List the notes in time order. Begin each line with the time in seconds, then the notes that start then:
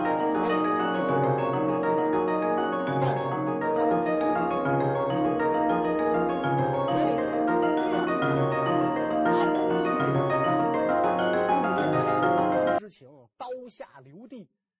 Already playing: G#4 D#5 F#5 G#5
0.05 A#2 A#4 D#5
0.20 A#3 D#4 F#5
0.34 F#3 F#4 G#4
0.49 D#4 D#5
0.64 A#3 G#4 G#5
0.79 F#3 C#4 F#5
0.94 C4 C#5 C#6
1.09 C#3 F#4 G#5
1.23 C3 G#4 C5
1.38 C#4 C#5 A#5
1.53 F#3 D#4 F#5
1.68 A#3 C#4 G#4
1.83 A#4 D#5
1.98 A#3 D#4 F#5
2.13 F#3 F#4 G#4
2.27 D#4 D#5
2.42 A#3 G#4 G#5
2.57 F#3 C#4 F#5
2.72 C4 C#5 C#6
2.87 C#3 F#4 G#5
3.01 C3 G#4 C5
3.16 C#4 C#5 A#5
3.31 F#3 D#4 F#5
3.46 A#3 C#4 G#4
3.61 C#2 A#4 D#5
3.76 A#3 D#4 F5
3.91 F3 F4 G#4
4.06 D#4 D#5
4.21 A#3 G#4 G#5
4.35 F3 C#4 F5
4.50 C4 C#5 C#6
4.65 C#3 F4 G#5
4.80 C3 G#4 C5
4.95 C#4 C#5 A#5
5.10 F3 D#4 F5
5.25 A#3 C#4 G#4
5.39 A#4 D#5
5.54 A#3 D#4 F5
5.69 F3 F4 G#4
5.84 D#4 D#5
5.99 A#3 G#4 G#5
6.14 F3 C#4 F5
6.29 C4 C#5 C#6
6.43 C#3 F4 G#5
6.58 C3 G#4 C5
6.73 C#4 C#5 A#5
6.88 F3 D#4 F5
7.03 A#3 C#4 G#4
7.18 D#2 A#4 C5 D#5
7.33 A#3 D#4 F5
7.47 F3 F4 A#4
7.62 D#4 D#5 F5
7.77 A#3 F#4 F#5
7.92 F3 C#4 F#5
8.07 C4 D#5 C#6
8.22 C#3 F4 F#5
8.37 C3 F#4 C#5
8.51 C#4 D#5 A#5
8.66 F3 D#4 F5
8.81 A#3 C#4 A#4
8.96 A#4 C5 D#5
9.11 A#3 D#4 F5
9.25 F3 F4 A#4
9.40 D#4 D#5 F5
9.55 A#3 F#4 F#5
9.70 F3 C#4 F#5
9.85 C4 D#5 C#6
9.99 C#3 F4 F#5
10.14 C3 F#4 C#5
10.29 C#4 D#5 A#5
10.44 F3 D#4 F5
10.59 A#3 C#4 A#4
10.74 G#2 C5 D#5
10.89 C4 F4 F5
11.04 F#3 F#4 G#4
11.18 F4 D#5 F#5
11.33 C4 G#4 F#5
11.48 F#3 D#4 G#5
11.63 C4 F5 D#6
11.78 D#3 F#4 F#5
11.93 C3 G#4 D#5
12.07 D#4 F5 G#5
12.23 F#3 F4 F5
12.37 C4 D#4 G#4
12.52 C5 D#5
12.67 C4 F4 F5